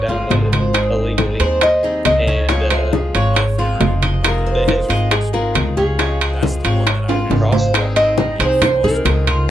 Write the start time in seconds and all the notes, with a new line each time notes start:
0.08 G1 F3 G#3 C4 F4, high bongo, high conga
0.29 G#1 F3 G#3 C4 F4, high bongo, low bongo, high conga, high timbale
0.53 C5, high bongo, high conga, high timbale
0.73 D#3 C4 D#4 G#4, high bongo, high timbale
0.96 high conga
1.18 G3 C4 D#4 G#4, high bongo, high conga, high timbale
1.39 D#2 G3 C4 D#4 G#4 C5, high conga, high timbale
1.61 D#5, muted steel-string acoustic guitar stroke, high bongo, high conga, high timbale
1.83 G3 C4 D#4 G#4, high bongo, high conga
2.05 C#2 C4 D#4 G#4 D#5, high bongo, low bongo, high conga, high timbale
2.27 C#4, high bongo, high conga
2.49 C#3 F3 G#3 C4 C#4 F4 C#5, high bongo, high conga, high timbale
2.70 G#4 C5, high conga, high timbale
2.93 F3 G#3 C4 F4 G#4, high bongo, high conga
3.15 G#1 F3 G#3 C4 F4 C#5, high conga, high timbale
3.36 muted steel-string acoustic guitar stroke, high bongo, high conga, high timbale
3.58 F3 G#3 C4 F4, high bongo, high conga
3.80 F1 F3 G#3 C4 F4, high bongo, low bongo, high conga, high timbale, low timbale
4.02 D#5, high bongo, high conga, high timbale
4.23 C3 D#3 G#3 C4 F4 A#4, high bongo, high conga, high timbale
4.46 C5, high conga
4.68 F4, high bongo, high conga, high timbale
4.88 G#1 D#3 G#3 C4 F4 D#5, high conga, high timbale
5.11 G#4, muted steel-string acoustic guitar stroke, high bongo, high conga, high timbale
5.33 D#3 G#3 C4 F4 G#4 A#4, high bongo, high conga
5.54 C#2 D#3 G#3 C4 F4, high bongo, low bongo, high conga, high timbale
5.77 C#4 G#4, high bongo, high conga
5.99 C#3 F3 G#3 C4 C#4 F4, high bongo, high conga, high timbale
6.21 G#4, high conga, high timbale
6.42 F3 G#3 C4 F4, high bongo, high conga
6.64 G#1 F3 G#3 C4 F4 C#5, high conga, high timbale
6.74 G4
6.87 muted steel-string acoustic guitar stroke, high bongo, high conga, high timbale
7.08 F3 G#3 C4 F4, high bongo, high conga, high timbale
7.30 G#1 F3 G#3 C4 F4, high bongo, low bongo, high conga, high timbale
7.52 C5, high bongo, high conga, low timbale
7.74 D#3 C4 D#4 G#4, high bongo, high conga, high timbale
7.96 C4 D#5, high bongo, high conga, high timbale
8.18 G3 C4 D#4 G#4, high bongo, high conga
8.39 C2 G3 C4 D#4 G#4 C5, high conga, high timbale
8.62 C5, muted steel-string acoustic guitar stroke, high bongo, high conga, low conga, high timbale
8.84 G3 C4 D#4 G#4 A#4, high bongo, high conga, low conga
9.05 C#2 C4 D#4 G#4, high bongo, low bongo, high conga, high timbale
9.27 F4, high bongo, high conga, high timbale